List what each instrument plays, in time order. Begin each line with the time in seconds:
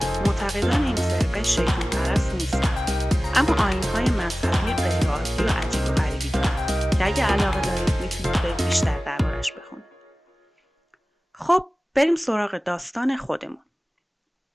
0.01 fm bass F1, grand piano F3 D#4 F4 A4 C5, open hi-hat, ride, shaker
0.14 closed hi-hat, shaker
0.25 fm bass F1, grand piano F3 D#4 F4 A4 C5, kick, snare, closed hi-hat, ride, shaker
0.38 snare, clap, shaker
0.49 open hi-hat, ride, shaker
0.62 fm bass F2, grand piano F3 D#4 F4 A4 C5, synth pluck F5, closed hi-hat, shaker
0.72 synth pluck F5, kick, clap, closed hi-hat, ride, shaker
0.87 shaker
0.97 fm bass F2, grand piano D#4 F4 A4 D#5, open hi-hat, ride, shaker
1.10 open hi-hat, ride, shaker
1.21 fm bass A#1, grand piano A#3 F4 G#4 A#4 C#5, kick, closed hi-hat, ride, shaker
1.34 shaker
1.44 open hi-hat, ride, shaker
1.57 fm bass A#1, grand piano A#3 F4 G#4 A#4 C5, closed hi-hat, ride, shaker
1.68 kick, snare, clap, closed hi-hat, ride, shaker
1.81 finger snap, snare, shaker
1.92 fm bass C2, grand piano C3 D#4 G4 A#4 C5, finger snap, open hi-hat, ride, shaker
2.05 closed hi-hat, shaker
2.16 fm bass C2, grand piano C3 D#4 G4 A#4 C5, kick, closed hi-hat, ride, shaker
2.30 shaker
2.40 open hi-hat, ride, shaker
2.53 fm bass C2, grand piano C3 D#4 G4 A#4 C5, synth pluck F5, closed hi-hat, shaker
2.63 kick, snare, clap, closed hi-hat, ride, shaker
2.76 synth pluck G5, shaker
2.87 fm bass C2, grand piano D#4 G4 A#4 D#5, synth pluck G5, open hi-hat, ride, shaker
3.00 closed hi-hat, ride, shaker
3.11 fm bass C#2, grand piano C#3 C#4 F4 G#4 C5, kick, closed hi-hat, ride, shaker
3.24 synth pluck A#5, ride, shaker
3.35 synth pluck A#5, open hi-hat, ride, shaker
3.48 fm bass C#2, grand piano C#3 C#4 F4 G#4 A#4, closed hi-hat, shaker
3.58 synth pluck A#5, kick, snare, clap, closed hi-hat, ride, shaker
3.72 finger snap, shaker
3.82 fm bass F1, grand piano F3 D#4 F4 A4 C5, open hi-hat, ride, shaker
3.96 closed hi-hat, shaker
4.06 fm bass F1, grand piano F3 D#4 F4 A4 C5, kick, closed hi-hat, ride, shaker
4.20 clap, shaker
4.30 open hi-hat, ride, shaker
4.43 fm bass F2, grand piano F3 D#4 F4 A4 C5, closed hi-hat, shaker
4.54 kick, snare, clap, closed hi-hat, ride, shaker
4.67 synth pluck G5, ride, shaker
4.78 fm bass F2, grand piano D#4 F4 A4 D#5, synth pluck F5, open hi-hat, ride, shaker
4.91 synth pluck F5, open hi-hat, ride, shaker
5.01 fm bass A#1, grand piano A#3 F4 G#4 A#4 C#5, kick, closed hi-hat, ride, shaker
5.15 shaker
5.25 open hi-hat, ride, shaker
5.38 fm bass A#1, grand piano A#3 F4 G#4 A#4 C5, closed hi-hat, ride, shaker
5.49 kick, snare, clap, closed hi-hat, ride, shaker
5.62 finger snap, snare, shaker
5.73 fm bass C2, grand piano C3 D#4 G4 A#4 C5, open hi-hat, ride, shaker
5.86 closed hi-hat, shaker
5.97 fm bass C2, grand piano C3 D#4 G4 A#4 C5, kick, closed hi-hat, ride, shaker
6.11 shaker
6.21 open hi-hat, ride, shaker
6.34 fm bass C2, grand piano C3 D#4 G4 A#4 C5, synth pluck F5, closed hi-hat, shaker
6.44 kick, snare, clap, closed hi-hat, ride, shaker
6.57 synth pluck G5, shaker
6.68 fm bass C2, grand piano D#4 G4 A#4 D#5, synth pluck G5, open hi-hat, ride, shaker
6.81 closed hi-hat, ride, shaker
6.92 fm bass C#2, grand piano C#3 C#4 F4 G#4 C5, kick, closed hi-hat, ride, shaker
7.05 synth pluck A#5, ride, shaker
7.15 synth pluck A#5, open hi-hat, ride, shaker
7.29 fm bass C#2, grand piano C#3 C#4 F4 G#4 A#4, synth pluck G#5, closed hi-hat, shaker
7.40 synth pluck G#5, kick, snare, clap, closed hi-hat, ride, shaker
7.53 synth pluck G#5, finger snap, shaker
7.62 fm bass F1, grand piano F3 D#4 F4 A4 C5, finger snap, snare, open hi-hat, ride, shaker
7.76 snare, closed hi-hat, ride, shaker
7.87 fm bass F1, grand piano F3 D#4 F4 A4 C5, kick, snare, closed hi-hat, ride, shaker
8.01 shaker
8.11 open hi-hat, ride, shaker
8.24 fm bass F1, grand piano F3 D#4 F4 A4 C5, synth pluck F5, closed hi-hat, shaker
8.35 synth pluck F5, kick, clap, closed hi-hat, ride, shaker
8.49 shaker
8.58 fm bass F2, grand piano D#4 F4 A4 D#5, open hi-hat, ride, shaker
8.72 finger snap, open hi-hat, shaker
8.83 fm bass A#1, grand piano F4 G#4 A#4 C#5, kick
9.19 fm bass A#1, grand piano F4 G#4 A#4 C#5, kick